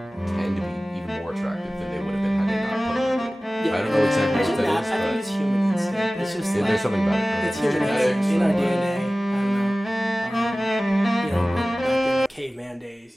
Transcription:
Already playing: A#2
0.15 F2 G3
0.60 F3
1.07 A3
1.30 G3
1.54 F3
2.01 G3
2.47 A3
2.72 A#3
2.95 C4
3.17 A#3
3.42 A3
3.88 D3 C4
4.34 A#3
4.80 A3
5.26 G3
5.72 F3
5.94 A3
6.17 F3
6.41 G3
6.64 A3
6.88 G3
7.12 A3
7.57 D3
7.81 A3
8.04 G3
8.51 F3
8.96 G3
9.86 A3
10.33 A#3
10.55 A3
10.79 G3
11.04 A#3
11.31 F2
11.57 A#3
11.81 C4

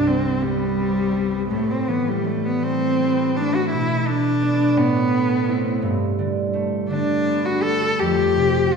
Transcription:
Already playing: C2 G2 B3 C4
0.07 G3 C4
0.43 G3 B3
0.79 C4
1.14 B3
1.50 A2 A3
1.70 C4
1.88 E3 B3
2.08 G3
2.24 G3 A3
2.46 B3
2.62 A3 C4
3.01 B3
3.37 A3 D4
3.55 F#4
3.71 B2 E4
4.07 A3 D4
4.42 B3 D4
4.77 A2 B3
5.13 A3
5.48 C4 E4
5.82 G2
6.19 D3
6.53 A3
6.90 D3 D4
7.27 B3
7.45 F#4
7.63 A3 A4
8.00 F2 G4
8.37 C3
8.73 F4

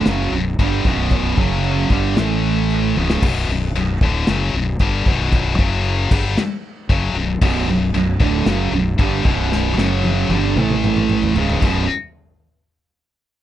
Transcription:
0.06 F#1 F#2 C#3 F#3, snare, china
0.32 B0 B1 F#2
0.59 G1 G2 D3 G3, kick, china
0.84 B0 B1 F#2 B2, kick
1.10 kick, china
1.37 F#1 F#2 C#3 F#3, kick
1.64 china
1.90 G1 G2 D3 G3, kick
2.17 A1 A2 E3 A3, snare, china
2.70 china
2.96 C#1 C#2 G#2 C#3, high tom
3.10 snare
3.22 B0 B1 F#2 B2, kick, crash, china
3.49 B0 B1 F#2
3.75 B0 B1 F#2, china
4.01 D1 D2 A2 D3, kick
4.27 F#1 F#2 C#3 F#3, snare, china
4.54 B0 B1 F#2
4.79 G1 G2 D3 G3, kick, china
5.06 B0 B1 F#2 B2, kick
5.32 kick, china
5.58 F#1 F#2 C#3 F#3, kick
5.85 china
6.11 G1 G2 D3 G3, kick, crash
6.38 snare, china
6.89 F#1 F#2 C#3 F#3, kick, china
7.13 B0 B1 F#2
7.41 B0 B1 F#2 B2, kick, crash, china
7.68 B0 B1 F#2
7.94 B0 B1 F#2, china
8.20 D1 D2 A2 D3, kick
8.45 F#1 F#2 C#3 F#3, snare, china
8.72 B0 B1 F#2
8.98 G1 G2 D3 G3, kick, china
9.24 B0 B1 F#2 B2, kick
9.52 snare
9.77 F#1 F#2 C#3 F#3, snare
10.04 high tom
10.29 G1 G2 D3 G3, high tom
10.56 A1 A2 E3 A3, mid tom
10.70 mid tom
10.84 mid tom
10.97 mid tom
11.10 mid tom
11.23 floor tom
11.34 C#1 C#2 G#2, floor tom
11.38 C#3
11.50 floor tom
11.61 B0 B1 F#2 B2, kick, crash

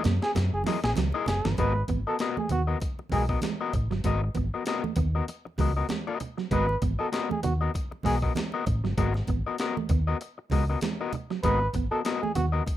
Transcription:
0.04 F#2 A#3, muted clean electric guitar stroke, snare, closed hi-hat, low conga
0.22 G#4, muted clean electric guitar stroke, snare
0.35 F#2, muted clean electric guitar stroke, snare, closed hi-hat, low conga
0.53 F#1 G#4
0.64 F#3 E4 G#4 A#4 D#5, snare, open hi-hat, high conga
0.84 A#1 G#4, muted clean electric guitar stroke, snare
0.96 C#2 F#3, muted clean electric guitar stroke, snare, closed hi-hat, muted conga, high conga
1.12 E4 G#4 A#4 D#5, muted conga
1.26 F#1 G#4, muted clean electric guitar stroke, snare, closed hi-hat, low conga
1.45 G1 E3, muted clean electric guitar stroke, snare
1.57 G#1 G#3 B3 F#4 A#4 B4 D#5, kick, closed hi-hat, muted conga
1.75 muted clean electric guitar stroke
1.88 G#1 B3, muted clean electric guitar stroke, kick, closed hi-hat, high conga
2.07 B3 F#4 A4 A#4 D#5
2.19 B3 F#4 A#4 D#5, muted clean electric guitar stroke, snare, closed hi-hat, muted conga
2.37 A3 G#4, muted fingered electric bass stroke, high conga
2.49 D#2 B3 F#4, muted clean electric guitar stroke, closed hi-hat, low conga
2.67 B3 F#4 A#4 D#5
2.80 muted clean electric guitar stroke, kick, closed hi-hat, muted conga
2.99 muted clean electric guitar stroke, muted conga
3.09 B1 G#3 B3 F#4 G#4 A#4 D#5, kick, open hi-hat, high conga
3.29 B3 F#4 A#4 D#5, kick
3.42 G#3, muted clean electric guitar stroke, snare, closed hi-hat, muted conga, high conga
3.61 B3 F#4 A#4 D#5
3.73 A1, muted clean electric guitar stroke, kick, closed hi-hat, low conga
3.90 G1 F#3, muted clean electric guitar stroke, snare
4.04 G#1 G#3 B3 F#4 A#4 D#5, kick, closed hi-hat, muted conga
4.24 muted clean electric guitar stroke
4.34 G#1 B3, muted clean electric guitar stroke, kick, closed hi-hat, high conga
4.54 B3 F#4 A#4 D#5
4.65 B3 F#4 A#4 D#5, muted clean electric guitar stroke, snare, closed hi-hat
4.83 A3, muted fingered electric bass stroke, muted conga, high conga
4.96 D#2 B3, muted clean electric guitar stroke, kick, closed hi-hat, low conga
5.15 B3 F#4 A#4 D#5
5.28 muted clean electric guitar stroke, closed hi-hat, muted conga
5.45 muted clean electric guitar stroke, muted conga
5.58 C#2 G#3 B3 F#4 A#4 D#5, kick, open hi-hat, high conga
5.77 B3 F#4 A#4 D#5
5.89 G#3, muted clean electric guitar stroke, snare, closed hi-hat, muted conga, high conga
6.07 B3 F#4 A#4 D#5, muted conga
6.20 muted clean electric guitar stroke, closed hi-hat, low conga
6.37 F#3, muted clean electric guitar stroke, snare
6.51 G#1 G#3 B3 F#4 A#4 B4 D#5, kick, closed hi-hat, muted conga
6.69 muted clean electric guitar stroke, muted conga
6.82 G#1 B3, muted clean electric guitar stroke, kick, closed hi-hat, high conga
6.99 B3 F#4 A4 A#4 D#5
7.12 B3 F#4 A#4 D#5, muted clean electric guitar stroke, snare, closed hi-hat, muted conga
7.29 A3 G#4, muted fingered electric bass stroke, muted conga, high conga
7.43 D#2 B3 F#4, muted clean electric guitar stroke, closed hi-hat, low conga
7.61 B3 F#4 A#4 D#5
7.74 muted clean electric guitar stroke, kick, closed hi-hat, muted conga
7.91 muted clean electric guitar stroke, muted conga
8.03 B1 G#3 B3 F#4 G#4 A#4 D#5, kick, open hi-hat, high conga
8.22 B3 F#4 A#4 D#5, kick
8.35 G#3, muted clean electric guitar stroke, snare, closed hi-hat, muted conga, high conga
8.52 B3 F#4 A#4 D#5, muted conga
8.66 A1, muted clean electric guitar stroke, kick, closed hi-hat, low conga
8.84 G1 F#3, muted clean electric guitar stroke, snare
8.97 G#1 G#3 B3 F#4 A#4 D#5, kick, closed hi-hat, muted conga
9.14 muted clean electric guitar stroke, snare, muted conga
9.27 G#1 B3, muted clean electric guitar stroke, kick, closed hi-hat, high conga
9.46 B3 F#4 A#4 D#5
9.58 B3 F#4 A#4 D#5, muted clean electric guitar stroke, snare, closed hi-hat
9.77 A3, muted fingered electric bass stroke, muted conga, high conga
9.89 D#2 B3, muted clean electric guitar stroke, kick, closed hi-hat, low conga
10.07 B3 F#4 A#4 D#5
10.21 muted clean electric guitar stroke, closed hi-hat
10.38 muted clean electric guitar stroke
10.50 C#2 G#3 B3 F#4 A#4 D#5, kick, open hi-hat, high conga
10.69 B3 F#4 A#4 D#5
10.81 G#3, muted clean electric guitar stroke, snare, closed hi-hat, muted conga, high conga
11.01 B3 F#4 A#4 D#5
11.13 muted clean electric guitar stroke, closed hi-hat, low conga
11.30 F#3, muted clean electric guitar stroke, snare
11.43 G#1 G#3 B3 F#4 A#4 B4 D#5, kick, closed hi-hat, muted conga
11.62 muted clean electric guitar stroke
11.73 G#1 B3, muted clean electric guitar stroke, kick, closed hi-hat, high conga
11.91 B3 F#4 A4 A#4 D#5
12.05 B3 F#4 A#4 D#5, muted clean electric guitar stroke, snare, closed hi-hat, muted conga
12.22 A3 G#4, muted fingered electric bass stroke, high conga
12.35 D#2 B3 F#4, muted clean electric guitar stroke, closed hi-hat, low conga
12.52 B3 F#4 A#4 D#5
12.66 muted clean electric guitar stroke, kick, closed hi-hat, muted conga

